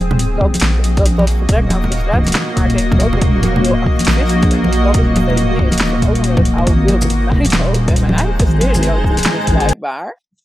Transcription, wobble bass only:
0.00 0.61 D#1 medium
0.62 1.47 A#1 medium
1.49 2.34 D#1 medium
2.57 3.20 D#1 loud
3.21 4.07 D#1 medium
4.08 4.93 A#1 loud
4.94 5.79 D#1 medium
5.80 6.66 D#1 loud
6.67 7.52 G#1 loud
7.53 8.38 D#1 medium
8.40 9.25 G#1 loud
9.47 9.73 G#1 loud

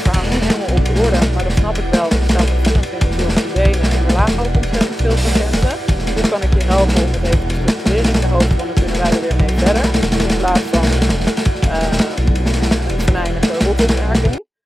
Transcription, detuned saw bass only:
0.14 0.40 E1 loud
0.42 0.49 E1 medium
0.68 1.38 B1 medium
1.40 1.84 E1 loud
1.86 1.93 E1 medium
2.12 2.82 B1 loud
3.01 3.28 E1 loud
3.29 3.37 E1 medium
3.55 4.26 B1 loud
4.27 4.71 E1 medium
4.73 4.80 E1 medium
4.99 5.52 B1 medium
5.53 5.62 E1 medium
5.88 6.15 E1 loud
6.17 6.24 E1 medium
6.43 7.13 B1 loud
7.14 7.59 E1 medium
7.60 7.68 E1 medium
7.86 8.57 B1 loud
8.77 9.03 E1 loud
9.04 9.11 E1 medium
9.30 10.01 B1 loud
10.02 10.46 E1 loud
10.48 10.55 E1 medium
10.74 10.91 B1 loud
10.92 11.11 B1 medium
11.10 11.19 E1 medium
11.20 11.27 E1 loud
11.63 11.89 E1 loud
11.91 11.99 E1 medium
12.17 12.88 B1 loud
12.89 13.34 E1 loud
13.35 13.42 E1 medium
13.61 14.32 B1 loud

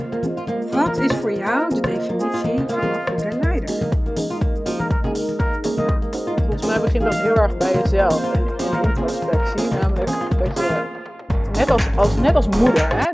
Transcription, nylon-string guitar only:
0.12 0.23 A#3 medium
0.37 0.43 F4 medium
0.48 0.60 A#3 medium
0.72 0.85 F3 loud
0.86 0.97 A#3 medium
1.11 1.17 G#4 medium
1.46 1.59 A#3 medium
1.85 1.95 A#3 medium
2.09 2.20 A#3 medium
2.34 2.40 F4 medium
2.44 2.57 A#3 medium
2.69 2.77 A#3 loud
2.83 2.93 A#4 medium
3.07 3.17 A#3 medium
3.43 3.55 A#3 medium
3.81 3.92 A#3 medium
4.06 4.16 A#3 medium
4.30 4.36 F4 medium
4.41 4.54 A#3 medium
4.66 4.78 F3 loud
4.80 4.90 A#3 medium
5.04 5.10 G#4 medium
5.39 5.52 A#3 medium
5.78 5.88 A#3 medium
6.02 6.13 A#3 medium
6.27 6.33 F4 medium
6.38 6.50 A#3 medium
6.63 6.75 F3 loud
6.76 6.87 A#3 medium
7.00 7.07 G#4 medium
7.36 7.49 A#3 medium
7.74 7.85 A#3 medium
7.99 8.10 A#3 medium
8.24 8.30 F4 medium
8.34 8.47 A#3 medium
8.59 8.72 F3 loud
8.73 8.84 A#3 medium
8.97 9.03 G#4 medium
9.33 9.45 A#3 medium
9.71 9.82 A#3 medium
9.96 10.06 A#3 medium
10.21 10.27 F4 medium
10.32 10.44 A#3 medium
10.56 10.69 F3 loud
10.70 10.80 A#3 medium
11.30 11.42 A#3 medium
11.68 11.79 A#3 medium
11.93 12.03 A#3 medium
12.18 12.23 F4 medium
12.28 12.41 A#3 medium
12.53 12.65 F3 loud
12.67 12.77 A#3 medium
12.91 12.97 G#4 medium

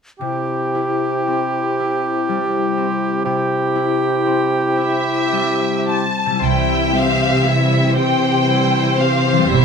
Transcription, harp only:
0.21 3.24 C3 soft
0.75 1.78 E4 soft
1.27 2.76 C4 soft
1.80 3.74 E4 soft
2.29 5.31 G3 soft
2.78 4.25 C4 soft
3.25 6.25 C3 soft
3.75 4.77 E4 soft
4.26 5.87 C4 soft
4.78 6.33 E4 soft
5.32 6.29 G3 soft
5.88 9.65 C4 soft
6.26 9.45 C3 soft
6.30 9.35 G3 soft
6.35 9.40 E4 soft
6.39 9.44 C5 soft
9.32 9.65 E3 soft
9.37 9.65 G3 soft
9.41 9.65 E4 soft
9.46 9.65 C5 soft

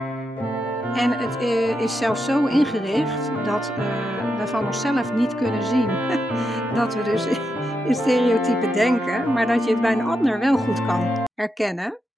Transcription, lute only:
0.00 0.17 C3 medium
0.00 0.36 C4 soft
0.00 0.36 E4 soft
0.36 0.79 A2 soft
0.36 1.21 A3 soft
0.36 1.21 C4 soft
0.36 1.22 E5 soft
0.83 1.21 A#2 soft
1.22 1.64 C3 soft
1.22 1.65 A3 soft
1.22 1.64 C4 soft
1.22 1.66 E4 soft
1.64 2.06 A#2 soft
1.64 2.06 A#3 soft
1.64 2.07 D4 soft
2.07 2.48 C3 soft
2.07 2.90 A#3 soft
2.07 2.91 D4 soft
2.52 2.90 E3 soft
2.92 3.32 D3 soft
2.92 3.34 A3 soft
2.92 3.34 D4 soft
3.35 3.75 A#2 soft
3.35 3.76 A3 soft
3.35 4.17 D4 soft
3.78 4.16 C3 soft
4.17 4.58 A#2 soft
4.17 4.58 A#3 soft
4.17 4.59 D4 soft
4.59 5.00 C3 soft
4.59 5.42 A#3 soft
4.59 5.42 D4 soft
5.04 5.42 A#2 soft
5.42 5.84 A2 soft
5.42 5.83 A3 soft
5.42 5.84 C4 soft
5.42 5.85 E4 soft
5.84 6.68 A3 soft
5.84 6.68 C4 soft
5.84 6.69 E4 soft
5.89 6.26 C3 soft
6.31 6.68 A#2 soft
6.69 7.10 C3 soft
6.69 7.10 C4 soft
6.69 7.12 E4 soft
7.11 7.52 E3 medium
7.11 7.94 C4 soft
7.11 7.95 E4 soft
7.56 7.94 D3 soft
7.95 9.22 F3 medium
7.95 8.79 C4 soft
7.95 8.80 F4 soft
8.80 9.23 C4 soft
8.80 9.23 F4 soft
9.23 10.30 A#2 soft
9.23 10.50 A#3 soft
9.23 10.50 F4 soft
10.51 11.27 A2 medium
10.51 11.27 C4 medium
10.51 11.27 A4 medium

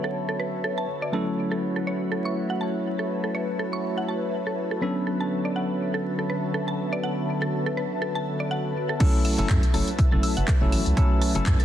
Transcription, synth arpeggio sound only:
0.04 0.08 A4 medium
0.29 0.39 A4 medium
0.40 0.45 B4 medium
0.64 0.73 A4 medium
0.78 0.85 A5 loud
1.02 1.09 D5 medium
1.13 1.26 A5 medium
1.51 1.56 A4 medium
1.76 1.86 A4 medium
1.87 1.92 C#5 medium
2.12 2.20 A4 medium
2.25 2.32 C#6 loud
2.50 2.57 F#5 medium
2.61 2.74 A5 medium
2.99 3.03 A4 medium
3.24 3.34 A4 medium
3.35 3.40 C#5 medium
3.59 3.68 A4 medium
3.73 3.80 C#6 loud
3.98 4.04 F#5 medium
4.08 4.21 A5 medium
4.47 4.51 A4 medium
4.71 4.82 A4 medium
4.82 4.87 B4 medium
5.07 5.15 A4 medium
5.20 5.27 A5 medium
5.45 5.52 D5 medium
5.56 5.69 F#5 medium
5.94 5.98 A4 medium
6.19 6.29 A4 medium
6.30 6.35 B4 medium
6.54 6.63 A4 medium
6.68 6.75 A5 loud
6.93 6.99 D5 medium
7.03 7.16 F#5 medium
7.42 7.46 A4 medium
7.66 7.77 A4 medium
7.77 7.82 B4 medium
8.02 8.10 A4 medium
8.15 8.22 A5 loud
8.40 8.47 D5 medium
8.51 8.64 F#5 medium
8.89 8.93 A4 medium
9.00 9.05 A4 medium
9.25 9.33 E5 medium
9.74 9.83 A5 loud
9.99 10.11 E6 medium
10.12 10.19 A4 medium
10.23 10.32 E6 loud
10.37 10.47 F#5 medium
10.48 10.53 A4 medium
10.72 10.81 E5 medium
11.22 11.30 A5 loud
11.46 11.59 E6 medium
11.60 11.65 A4 medium

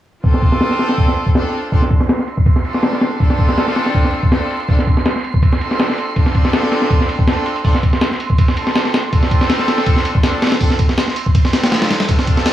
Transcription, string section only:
0.24 1.33 C4 loud
0.24 1.33 D4 medium
0.24 1.33 F4 medium
0.24 1.33 A4 loud
1.35 1.70 C4 medium
1.35 1.70 D4 medium
1.35 1.70 F4 medium
1.35 1.70 A4 medium
1.72 1.78 C4 medium
1.72 1.78 D4 medium
1.72 1.78 F4 medium
1.72 1.78 A4 medium
2.65 3.18 C4 medium
2.65 3.18 D4 medium
2.65 3.18 F4 medium
2.65 3.18 A4 medium
3.19 4.29 C4 loud
3.19 4.29 D4 medium
3.19 4.29 F4 medium
3.19 4.29 A4 loud
4.31 4.66 C4 medium
4.31 4.66 D4 medium
4.31 4.66 F4 medium
4.31 4.66 A4 medium
4.68 4.74 C4 medium
4.68 4.74 D4 medium
4.68 4.74 F4 medium
4.68 4.74 A4 medium
5.61 6.14 C4 medium
5.61 6.14 D4 medium
5.61 6.14 F4 medium
5.61 6.14 A4 medium
6.16 7.25 C4 loud
6.16 7.25 D4 medium
6.16 7.25 F4 medium
6.16 7.25 A4 loud
7.27 7.62 C4 medium
7.27 7.62 D4 medium
7.27 7.62 F4 medium
7.27 7.62 A4 medium
7.64 7.70 C4 medium
7.64 7.70 D4 medium
7.64 7.70 F4 medium
7.64 7.70 A4 medium
8.57 9.10 C4 medium
8.57 9.10 D4 medium
8.57 9.10 F4 medium
8.57 9.10 A4 medium
9.12 10.21 C4 loud
9.12 10.21 D4 medium
9.12 10.21 F4 medium
9.12 10.21 A4 loud
10.23 10.59 C4 medium
10.23 10.59 D4 medium
10.23 10.59 F4 medium
10.23 10.59 A4 medium
10.60 10.66 C4 medium
10.60 10.66 D4 medium
10.60 10.66 F4 medium
10.60 10.66 A4 medium
11.53 12.07 C4 medium
11.53 12.07 D4 medium
11.53 12.07 F4 medium
11.53 12.07 A4 medium
12.09 12.52 C4 loud
12.09 12.52 D4 medium
12.09 12.52 F4 medium
12.09 12.52 A4 loud

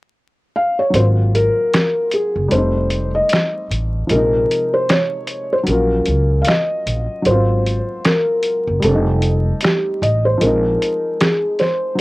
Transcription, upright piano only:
0.90 2.47 F#3 medium
0.90 2.48 A#3 medium
0.96 2.50 C4 medium
0.96 2.51 F4 medium
2.48 4.05 G3 medium
2.48 4.06 A3 medium
2.54 4.08 C4 medium
2.54 4.09 D#4 medium
4.07 5.63 F3 medium
4.07 5.64 G#3 medium
4.13 5.66 C3 medium
4.13 5.67 D#4 medium
5.63 7.20 F#3 medium
5.63 7.21 A#3 medium
5.69 7.23 C#4 medium
5.69 7.24 F4 medium
7.22 8.78 F#3 medium
7.22 8.80 A#3 medium
7.28 7.34 B3 soft
7.28 8.83 F4 medium
7.34 8.84 C4 medium
8.80 10.36 G3 medium
8.80 10.38 A3 medium
8.85 10.39 C4 medium
8.85 8.93 D4 medium
8.95 10.44 D#4 medium
10.38 11.94 F3 medium
10.38 11.95 G#3 medium
10.44 11.97 C4 medium
10.44 11.98 D#4 medium
11.95 12.00 F#3 medium

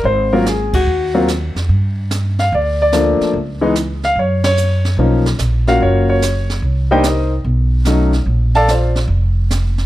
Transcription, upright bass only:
0.04 0.82 G#1 medium
0.86 1.51 D#2 medium
1.55 1.68 F2 medium
1.69 2.47 G2 medium
2.52 3.17 D2 medium
3.20 muted upright bass stroke soft
3.33 4.12 C#2 medium
4.15 4.94 F#2 medium
4.97 5.36 B1 medium
5.39 5.77 A#1 medium
5.80 6.58 F#1 medium
6.62 7.40 C2 medium
7.44 8.23 B1 medium
8.26 9.04 A#1 medium
9.08 9.86 F1 medium

